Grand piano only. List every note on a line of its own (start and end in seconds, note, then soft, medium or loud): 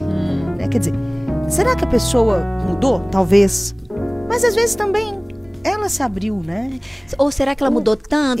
0.00 0.23 D#3 medium
0.00 0.56 G#3 medium
0.00 0.57 A#3 medium
0.00 0.29 D#4 loud
0.00 0.45 F4 medium
0.28 0.41 C#3 medium
0.28 0.42 C#4 medium
0.41 0.46 E4 medium
0.47 0.52 F3 medium
0.47 0.52 F4 medium
0.62 1.25 C#3 medium
0.62 1.30 C#4 medium
1.27 1.59 D#3 medium
1.27 1.61 E3 medium
1.27 2.24 B3 soft
1.27 1.59 D#4 medium
1.63 2.25 E3 medium
1.63 2.31 E4 loud
2.29 3.59 F#3 medium
2.29 3.59 F#4 medium
2.61 3.08 E3 soft
2.61 3.08 G#3 soft
2.61 3.09 A#3 soft
2.61 3.09 D#4 medium
3.90 7.17 G#3 medium
3.90 7.20 A#3 medium
3.98 7.24 C#4 medium
3.98 7.28 F4 medium